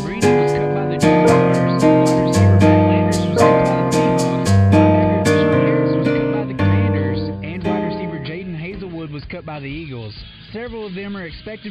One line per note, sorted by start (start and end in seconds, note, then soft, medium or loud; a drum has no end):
0.00 0.19 G3 medium
0.00 1.22 G#4 medium
0.00 1.23 F5 soft
0.00 1.24 G5 medium
0.00 1.25 B5 medium
0.22 1.25 D3 medium
0.22 0.97 B3 medium
0.22 0.97 F4 medium
0.22 0.98 G#4 medium
0.22 shaker medium
0.48 shaker soft
1.01 1.77 F3 medium
1.01 1.77 A#3 medium
1.01 1.77 D#4 medium
1.01 shaker medium
1.25 2.31 C3 medium
1.25 3.34 A#4 medium
1.25 3.35 D5 soft
1.25 3.36 D#5 medium
1.25 shaker medium
1.30 3.36 F5 medium
1.30 3.38 C6 medium
1.54 shaker soft
1.79 2.56 F3 medium
1.79 2.56 A#3 medium
1.79 2.57 D#4 medium
1.79 shaker soft
2.06 shaker medium
2.33 3.37 G2 medium
2.33 shaker medium
2.60 3.35 F3 medium
2.60 3.36 A#3 medium
2.60 3.36 D#4 medium
2.60 shaker soft
3.13 shaker medium
3.36 4.43 C3 medium
3.36 3.88 F3 medium
3.36 5.46 A#4 medium
3.36 5.47 D5 medium
3.36 5.47 D#5 medium
3.36 5.48 F5 medium
3.36 shaker medium
3.40 3.89 A#3 medium
3.40 3.89 D#4 medium
3.40 5.49 C6 medium
3.65 shaker soft
3.92 4.45 F3 soft
3.92 4.45 A#3 medium
3.92 4.46 D#4 medium
3.92 shaker medium
4.19 shaker medium
4.46 5.49 G2 medium
4.46 shaker medium
4.72 5.21 F3 medium
4.72 5.21 A#3 medium
4.72 5.21 D#4 medium
4.72 shaker soft
5.25 6.00 D#3 medium
5.25 6.01 A#3 medium
5.25 6.01 D4 medium
5.25 shaker medium
5.52 6.55 C3 medium
6.05 6.39 D#3 soft
6.05 6.39 A#3 medium
6.05 6.39 D4 medium
6.59 7.62 G2 medium
6.59 7.29 D#3 medium
6.59 7.30 A#3 medium
6.59 7.30 D4 medium
7.64 8.68 F3 medium
7.64 8.66 G#3 soft
7.64 8.66 D#4 medium
7.64 8.66 G4 medium
8.71 9.74 C3 medium
8.71 9.46 G#3 medium
8.71 9.46 D#4 medium
8.71 9.46 G4 medium
9.51 9.75 G#3 medium
9.51 9.75 D#4 medium
9.51 9.75 G4 medium